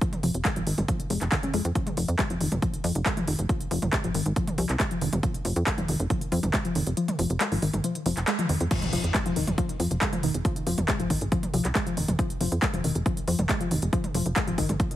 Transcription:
0.01 F3, kick, closed hi-hat
0.13 closed hi-hat, mid tom
0.23 F1 F3, open hi-hat
0.34 F1, closed hi-hat
0.45 G#3, kick, clap, closed hi-hat
0.56 G#1 F3, closed hi-hat
0.67 G#1 D#3, open hi-hat
0.78 G#1, closed hi-hat, mid tom
0.88 F3, kick, closed hi-hat
1.00 closed hi-hat
1.10 F1 G#3, open hi-hat
1.21 F1, clap, closed hi-hat
1.32 D#3, kick, clap, closed hi-hat
1.43 C#4, closed hi-hat, mid tom
1.54 F2 G#3, open hi-hat
1.65 F2, closed hi-hat
1.75 F3, kick, closed hi-hat
1.87 closed hi-hat, mid tom
1.97 F1 F3, open hi-hat
2.08 F2, closed hi-hat
2.19 G#3, kick, clap, closed hi-hat
2.30 F1 F3, closed hi-hat
2.41 F1 D#3, open hi-hat
2.52 F1, closed hi-hat, mid tom
2.62 F3, kick, closed hi-hat
2.74 closed hi-hat
2.84 F2 F3, open hi-hat
2.95 F1, closed hi-hat
3.06 G#3, kick, clap, closed hi-hat
3.17 F3, closed hi-hat, mid tom
3.28 F1 D#3, open hi-hat
3.39 F1, closed hi-hat
3.49 F3, kick, closed hi-hat
3.61 closed hi-hat
3.71 F1 F3, open hi-hat
3.82 F1, closed hi-hat, mid tom
3.93 G#3, kick, clap, closed hi-hat
4.04 G#1 F3, closed hi-hat
4.14 G#1 D#3, open hi-hat
4.26 G#1, closed hi-hat
4.36 F3, kick, closed hi-hat
4.47 closed hi-hat, mid tom
4.58 C2 F3, open hi-hat
4.69 C2, clap, closed hi-hat
4.80 G#3, kick, clap, closed hi-hat
4.91 F3, closed hi-hat
5.01 F1 D#3, open hi-hat
5.13 F1, closed hi-hat, mid tom
5.23 F3, kick, closed hi-hat
5.34 closed hi-hat
5.45 F1 F3, open hi-hat
5.56 F2, closed hi-hat
5.67 G#3, kick, clap, closed hi-hat
5.78 F1 F3, closed hi-hat, mid tom
5.88 F1 D#3, open hi-hat
6.00 F1, closed hi-hat
6.10 F3, kick, closed hi-hat
6.21 closed hi-hat
6.32 F2 F3, open hi-hat
6.43 F1, closed hi-hat, mid tom
6.54 G#3, kick, clap, closed hi-hat
6.65 F3, closed hi-hat
6.75 F1 D#3, open hi-hat
6.87 F1, closed hi-hat
6.97 F3, closed hi-hat
7.08 closed hi-hat, mid tom
7.19 F1 F3, open hi-hat
7.30 F1, closed hi-hat
7.41 G#3, clap, closed hi-hat
7.52 G#1 F3, open hi-hat
7.62 G#1 D#3, open hi-hat
7.74 G#1, closed hi-hat, mid tom
7.84 F3, closed hi-hat
7.95 closed hi-hat
8.06 F1 F3, open hi-hat
8.17 F1, clap, closed hi-hat
8.28 G#3, clap, closed hi-hat
8.39 F3, closed hi-hat, mid tom
8.49 F2 D#3, open hi-hat
8.61 F2, closed hi-hat
8.71 F3, kick, closed hi-hat, crash, impact
8.82 closed hi-hat, mid tom
8.93 F1 F3, open hi-hat
9.04 F2, closed hi-hat
9.14 G#3, kick, clap, closed hi-hat
9.26 F1 F3, closed hi-hat
9.36 F1 D#3, open hi-hat
9.47 F1, closed hi-hat, mid tom
9.58 F3, kick, closed hi-hat
9.69 closed hi-hat
9.80 F2 F3, open hi-hat
9.91 F1, closed hi-hat
10.01 G#3, kick, clap, closed hi-hat
10.13 F3, closed hi-hat, mid tom
10.23 F1 D#3, open hi-hat
10.34 F1, closed hi-hat
10.45 F3, kick, closed hi-hat
10.56 closed hi-hat
10.67 F1 F3, open hi-hat
10.78 F1, closed hi-hat, mid tom
10.88 G#3, kick, clap, closed hi-hat
11.00 G#1 F3, closed hi-hat
11.10 G#1 D#3, kick, open hi-hat
11.21 G#1, closed hi-hat
11.32 F3, kick, closed hi-hat
11.43 closed hi-hat, mid tom
11.54 C2 F3, open hi-hat
11.65 C2, clap, closed hi-hat
11.75 G#3, kick, clap, closed hi-hat
11.87 F3, closed hi-hat
11.97 F1 D#3, open hi-hat
12.08 F1, closed hi-hat, mid tom
12.19 F3, kick, closed hi-hat
12.30 closed hi-hat
12.41 F1 F3, open hi-hat
12.52 F2, closed hi-hat
12.62 G#3, kick, clap, closed hi-hat
12.74 F1 F3, closed hi-hat, mid tom
12.84 F1 D#3, open hi-hat
12.95 F1, closed hi-hat
13.06 F3, kick, closed hi-hat
13.17 closed hi-hat
13.28 F2 F3, open hi-hat
13.39 F1, closed hi-hat, mid tom
13.49 G#3, kick, clap, closed hi-hat
13.61 F3, closed hi-hat
13.71 F1 D#3, open hi-hat
13.82 F1, closed hi-hat
13.93 F3, kick, closed hi-hat
14.04 closed hi-hat, mid tom
14.15 F1 F3, open hi-hat
14.26 F1, closed hi-hat
14.36 G#3, kick, clap, closed hi-hat
14.48 G#1 F3, closed hi-hat
14.58 G#1 D#3, kick, open hi-hat
14.69 G#1, closed hi-hat, mid tom
14.80 F3, kick, closed hi-hat
14.91 closed hi-hat

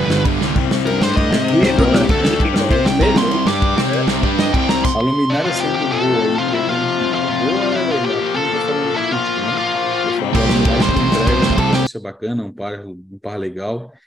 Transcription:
Already playing: G2 D3 G3 B4 B5
0.10 G1, snare
0.25 G1 G2 D3 G3, kick, ride
0.41 C2 G2 D3 G3, snare
0.56 C2 C3 G3 C4, kick, crash
0.71 snare
0.86 A#4, crash
1.01 G2 G3 D4 G4 C5, snare
1.16 D#5, kick, crash
1.32 C3 C4 G4 C5, snare
1.48 crash
1.62 C2 C3 G3 C4 C5, snare
1.79 A#4, kick, crash
1.94 G4, snare
2.09 D2 D3 A3 D4 A4, kick, crash
2.25 snare
2.40 G2 G3 D4 G4, kick, crash
2.56 snare
2.69 C3 C4 G4 C5, kick, crash
2.85 C2 C3 G3 G5, snare
3.01 C2 C3 G3 C4 A#5, kick, crash
3.16 C6, snare
3.31 crash
3.46 G2 G3 D4 G4 D6, snare
3.62 kick, crash
3.76 C3 C4 G4 C5, snare
3.93 crash
4.07 C2 C3 G3 C4, snare
4.23 G2 G3 D4 G4, kick, crash
4.39 D#5, snare
4.54 C2 C3 G3 C4 G5, kick, crash
4.69 A#5, snare
4.85 C6, kick, crash
5.01 C6
5.30 D4 D5
5.45 F2 C3 F3 F4 F5
5.60 G4 G5
5.75 F2 C3 F3 G4 G5
5.92 F2 C3 F3 A4 A5
6.07 F2 C3 F3
6.37 F2 C3 F3 F4 F5
6.52 F2 C3 F3 E4 E5
6.68 F2 C3 F3 F4 F5
6.99 F2 C3 F3
7.14 F2 C3 F3 F4 F5
7.28 F2 C3 F3
7.59 F2 C3 F3
7.75 F2 C3 F3 E4 E5
7.91 A#2 F3 A#3 F4 F5
8.04 G4 G5
8.21 A#2 F3 A#3
8.36 A#2 F3 A#3 A4 A5
8.52 A#2 F3 A#3
8.82 A#2 F3 A#3
8.96 A#2 F3 A#3 E4 E5
9.12 A#2 F3 A#3 F4 F5
9.44 A#2 F3 A#3
9.57 A#2 F3 A#3 F4 F5
9.74 A#2 F3 A#3
10.05 A#2 F3 A#3
10.19 C3 G3 C4
10.35 C2 C3 G3 C4 G4 G5, kick, crash
10.49 C2, snare
10.65 A2 C3 G3 C4, kick, ride
10.80 A1 C3 G3 C4 C5 C6, snare
10.89 kick
10.96 A1 C3 G3 C4, kick, ride
11.12 C2, snare
11.27 C2 C3 G3 C4 C5 C6, kick, ride
11.42 F2 C3 G3 C4, snare
11.50 kick
11.57 C2 C3 G3 C4 A4 A5, kick, ride
11.73 C2 G4 G5, snare

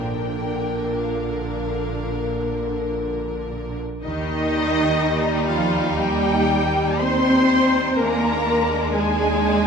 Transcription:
Already playing: A#1 A#2 D3 D4 G5
0.00 A#4
0.99 F5
4.02 D#2 D#3 G3 D#4 D#5
5.48 F3 F4 F5
5.97 G3 G4 G5
6.99 C4 C5 C6
7.95 D#2 G#3 A#3 D4 A#4 A#5
8.92 G#3 G#4 G#5

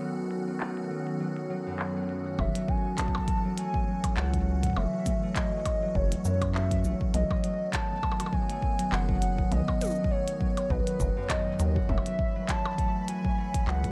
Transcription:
Already playing: D#3 F#3 A3 B3 C#4 F#4 A4 F#5
0.01 B3, closed hi-hat
0.31 F#4, closed hi-hat
0.48 F#3
0.60 A3, clap
0.77 closed hi-hat
0.90 F#3
1.07 closed hi-hat
1.20 F#3
1.37 closed hi-hat
1.50 F#3
1.66 F#2
1.79 F#4, clap, closed hi-hat
1.96 A3
2.09 F#3, closed hi-hat
2.26 F#4
2.39 F#1 E3 E5, kick, mid tom, percussion blips
2.55 F#3, closed hi-hat
2.61 A3
2.68 G#5, kick
2.98 B3 A5, kick, clap, closed hi-hat
3.08 kick
3.15 kick, percussion blips
3.28 F#4, kick, closed hi-hat
3.45 F#3
3.58 A3 G#5, closed hi-hat
3.74 kick
3.88 F#3
4.04 kick, closed hi-hat, percussion blips
4.17 C#2 F#3 F#5, clap
4.34 kick, closed hi-hat
4.63 B3, kick, closed hi-hat
4.67 kick
4.70 kick
4.73 F#1 E5, kick, mid tom, percussion blips
4.93 F#4
5.06 F#3, kick, closed hi-hat, mid tom, cabasa
5.23 A3
5.36 D#5, kick, clap, closed hi-hat
5.53 F#3
5.66 kick, closed hi-hat, percussion blips
5.82 F#3
5.95 F#1 C#5, kick
6.12 closed hi-hat
6.25 F#2 B3, cabasa
6.42 kick, closed hi-hat, percussion blips
6.55 F#4 E5, clap
6.71 F#3, kick, closed hi-hat
6.84 A1 A3, cabasa
7.01 kick
7.14 B1 D#3 F#3 D#5, closed hi-hat, mid tom
7.31 kick, percussion blips
7.38 B3
7.44 F#3, closed hi-hat
7.73 A5, kick, clap, closed hi-hat
7.90 B3
8.03 kick, percussion blips
8.12 percussion blips
8.20 F#4, closed hi-hat, percussion blips
8.26 percussion blips
8.33 F#3 G#5, kick
8.49 A3, closed hi-hat
8.62 kick
8.79 F#3, closed hi-hat
8.92 F#1 F#5, clap, percussion blips
9.09 F#3, kick
9.22 closed hi-hat
9.38 kick
9.51 B1 B3 D#5, closed hi-hat, mid tom
9.68 kick, percussion blips
9.81 F#4 D#5, closed hi-hat, mid tom, cabasa
9.84 cabasa
9.87 cabasa
9.90 cabasa
9.91 cabasa
9.95 F#3, cabasa
10.04 kick
10.11 A3 C#5
10.28 closed hi-hat
10.41 F#3, kick
10.57 closed hi-hat, percussion blips
10.70 B1 F#3 B4, kick
10.87 closed hi-hat
11.00 F#1 F#3, kick, cabasa
11.17 F#2
11.30 F#4 D#5, kick, clap, closed hi-hat, percussion blips
11.46 A3
11.59 D#2 F#3, closed hi-hat, cabasa
11.76 F#4, kick
11.89 F#1 E3 E5 B5, kick, mid tom
11.98 percussion blips
12.06 F#3, closed hi-hat
12.16 A3 C#4, kick
12.23 F#4
12.36 F#3
12.49 A5, kick, clap, closed hi-hat
12.65 percussion blips
12.78 A3, kick, closed hi-hat
13.05 F#4 A4 G#5, closed hi-hat
13.25 F#3, kick
13.38 A3
13.54 kick, closed hi-hat
13.67 C#2 F#3 F#5, clap
13.84 kick, closed hi-hat

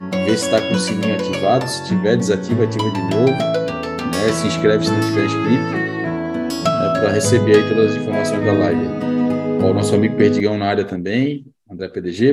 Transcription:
Already playing: A3 C#4 E4
0.11 F#2 E4 C#5
0.28 B4
0.41 C#4 C#5
0.57 C#5
0.70 F#3 B4
0.87 C#5
1.01 A3 C#5
1.19 B4
1.30 C#3 C#5
1.61 C#4 A5
1.90 F#3 A3
2.19 C#4
2.49 A2 E3 A3 C#4 E4 A4
2.79 C#4 B5
2.95 A5
3.08 E3 E5
3.27 G5
3.38 A3 E5
3.54 B4
3.67 E2 G4
3.83 A4
3.98 B3 G4
4.13 C#4
4.28 E3 A3 E4
4.58 C#4
4.86 A2 B3 A4
5.02 C#4
5.16 C#4 G#4
5.45 E3 A4
5.74 A3 F#4
6.04 E2 E4
6.34 B3
6.50 C#4
6.64 E3 A3 E5
6.94 C#4 C#5
7.23 G#2 D#3 B3 G#4 B4
7.54 D#4 G#4
7.83 B3
8.11 D#4 E4
8.41 G#2 D#4
8.71 B3 D#4
9.00 B3 D#4
9.30 G#4
9.59 G#2 G#4
9.91 G#4
10.19 B3

